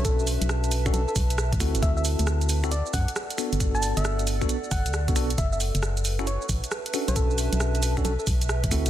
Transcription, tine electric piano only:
X:1
M:4/4
L:1/16
Q:"Swing 16ths" 1/4=135
K:Bm
V:1 name="Tine electric piano"
[CDFA]6- [CDFA] [CDFA] z6 [=CEFA]2- | [=CEFA]6- [CEFA] [CEFA] z6 [B,DFA]2- | [B,DFA]6- [B,DFA] [B,DFA] z4 z [B,DFA] [B,DFA] z | z6 z [CEFA] z6 [CDFA]2- |
[CDFA]6- [CDFA] [CDFA] z6 [=CEFA]2 |]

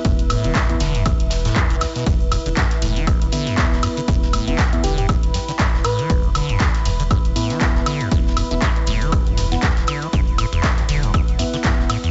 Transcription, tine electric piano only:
X:1
M:4/4
L:1/16
Q:"Swing 16ths" 1/4=119
K:Clyd
V:1 name="Tine electric piano"
[B,Ee]3 [B,Ee] z [B,Ee] z8 z2 | z8 z2 [B,Ee]6- | [B,Ee]3 [B,Ee] z [B,Ee] z8 z2 | z8 z2 [B,Ee]6- |
[B,Ee]3 [B,Ee] z6 z [B,Ef] z4 | z8 z2 [B,Ee]6 |]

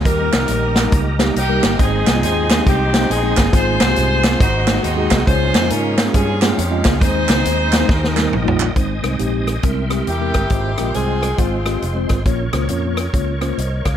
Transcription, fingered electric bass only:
X:1
M:4/4
L:1/8
Q:"Swing" 1/4=138
K:Ab
V:1 name="Fingered electric bass" clef=bass
E,, C,, B,,,2 D,,2 C,, G,,, | A,,, C,, E,,2 C,,2 B,,, G,,, | A,,, C,, C,,2 A,,,2 E,, C,, | D,, F,, A,,2 G,,2 F,, D,, |
E,, D,, E,,2 E,,2 B,,,2 | A,,, C,, B,,,2 C,,2 =E,, G,,, | A,,, B,,, C,,2 A,,,2 F,,, A,,, | B,,, D,, F,,2 D,,2 C,, D,, |]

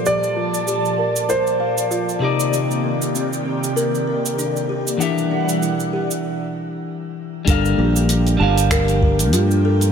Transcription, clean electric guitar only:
X:1
M:4/4
L:1/8
Q:"Swing 16ths" 1/4=97
K:Gdor
V:1 name="Clean electric guitar"
[G,B,Dfa]6- [G,B,Dfa] [C,C_EBd]- | [C,C_EBd]8 | [E,DGe^f]8 | [G,DABf]3 [G,DBfa]4- [G,DBfa] |]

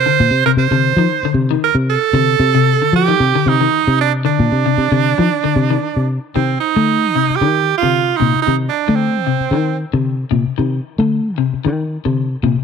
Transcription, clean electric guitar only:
X:1
M:4/4
L:1/16
Q:"Swing 16ths" 1/4=114
K:Cdor
V:1 name="Clean electric guitar" clef=bass
D,2 z C,2 D,2 E,2 D,2 E,2 z3 | D,2 z C,2 D,2 E,2 D,2 E,2 z3 | D,2 z C,2 D,2 E,2 D,2 E,2 z3 | E,2 z D,2 z C,2 E,2 z D,2 z C,2 |
E,2 z D,2 z C,2 E,2 z D,2 z C,2 | E,2 z D,2 z C,2 E,2 z D,2 z C,2 |]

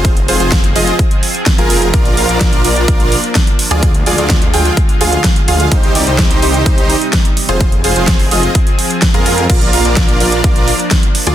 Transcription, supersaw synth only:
X:1
M:4/4
L:1/16
Q:1/4=127
K:Fdor
V:1 name="Supersaw synth"
[FAc] z [FAc] [FAc]2 z [FAe]2 z4 z [FAB]3 | [FBd]2 [FBf] [FBd]3 [FBd]2 [FBd]3 z4 [FAd]- | [FAd] z [FAd] [FAd]2 z [FAg]2 z2 [FAf]2 z2 [FAf]2 | [EGc]2 [EGd] [EGc]3 [EGc]2 [EGc]3 z4 [FAc]- |
[FAc] z [FAc] [FAc]2 z [FAe]2 z4 z [FAB]3 | [FBd]2 [FBf] [FBd]3 [FBd]2 [FBd]3 z4 [FAd] |]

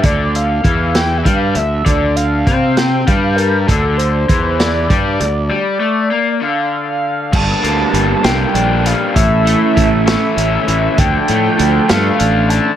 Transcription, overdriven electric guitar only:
X:1
M:6/8
L:1/8
Q:3/8=66
K:Dm
V:1 name="Overdriven electric guitar" clef=bass
D,2 E,2 G, D, | D,2 C2 G,2 | D,2 E,2 G, D, | G, A, B, D,3 |
G,, B, G, B, D G, | A,, A, E, A, ^C E, | D, A, D, A, D D, |]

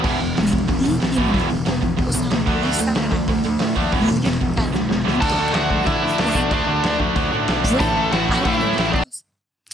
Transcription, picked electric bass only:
X:1
M:4/4
L:1/8
Q:1/4=186
K:Dlyd
V:1 name="Picked electric bass" clef=bass
E,,, E,,, E,,, E,,, E,,, E,,, B,,, G,,, | E,,, E,,, E,,, E,,, E,,, B,,, C,, D,, | D,, D,, D,, D,, D,, D,, A,, ^D,, | E,,, E,,, E,,, E,,, E,,, B,,, E,,, C,, |
D,, D,, D,,2 D,2 D,, B,, | D,, D,, D,, D,, D,, A,, B,,, A,, | A,,, A,,, A,,,2 A,,2 A,,, B,,, |]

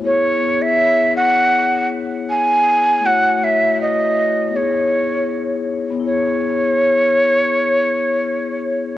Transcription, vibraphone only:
X:1
M:4/4
L:1/8
Q:"Swing 16ths" 1/4=80
K:C#m
V:1 name="Vibraphone"
[B,EGc] [B,EGc]3 z4 | [A,EFc] [A,EFc]3 [B,DEGc]3 z | [B,EGc]8 |]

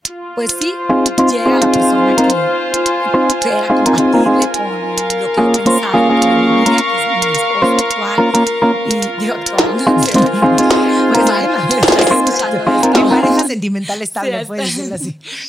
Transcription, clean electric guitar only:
X:1
M:4/4
L:1/16
Q:"Swing 16ths" 1/4=107
K:Fm
V:1 name="Clean electric guitar"
z6 [CEFA] z [CEFc] z [CEFA] [CEFA]4 [CEFB] | z6 [CEFc] z3 [CEFA] [CEFB] [CEFA] [CEFB] [CEFA] z | z6 [B,DFA] z [B,DFc] z [B,DFA] [B,DFA]4 [B,DFB] | z6 [B,DFc] z3 [B,DFB] [B,DFB] z [B,DFB] z2 |
z6 [CEFA] z [CEFc] z [CEFA] [CEFA]4 [CEFB] | z6 [CEFc] z3 [CEFA] [CEFB] [CEFA] [CEFB] [CEFA] z |]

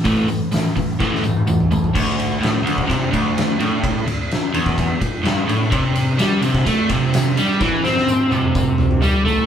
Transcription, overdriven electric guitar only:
X:1
M:4/4
L:1/8
Q:1/4=127
K:Clyd
V:1 name="Overdriven electric guitar" clef=bass
[A,,E,A,] [A,,E,] [A,,E,] [A,,E,] [A,,E,A,] [A,,E,] [A,,E,] [A,,E,] | D,,2 A,, D,, C, D,,2 A,,- | A,, D,, z E,,2 z G,, A,, | C,2 G, C, A, C,2 G, |
E, C2 C,3 G, A, |]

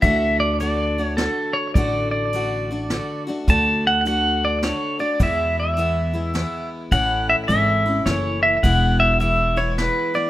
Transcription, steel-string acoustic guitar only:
X:1
M:3/4
L:1/8
Q:"Swing" 1/4=105
K:Dlyd
V:1 name="Steel-string acoustic guitar"
[D,A,DF]2 [D,A,DF] [A,DF] [D,A,DF]2 | [D,A,DF]2 [D,A,DF] [A,DF] [D,A,DF] [A,DF] | [D,A,DF]2 [D,A,DF]2 [D,A,DF] [A,DF] | [E,,B,,E,G,B,E]2 [E,G,B,E] [E,G,B,E] [E,G,B,E]2 |
[A,,E,A,CE]2 [E,A,CE] [A,CE] [E,A,CE]2 | [E,,B,,E,G,B,E]2 [E,G,B,E] [E,G,B,E] [E,G,B,E] [E,G,B,E] |]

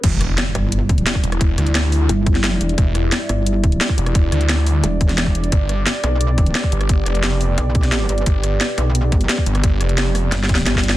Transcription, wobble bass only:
X:1
M:4/4
L:1/8
Q:1/4=175
K:Ephr
V:1 name="Wobble bass" clef=bass
z3 G,,,3 z2 | z4 G,,,3 E,,, | z3 G,,,3 z2 | z4 E,,,4 |
z3 B,,,3 z2 | z4 B,,,3 G,,, | z3 B,,,3 z2 | z4 G,,,2 G,,,2 |]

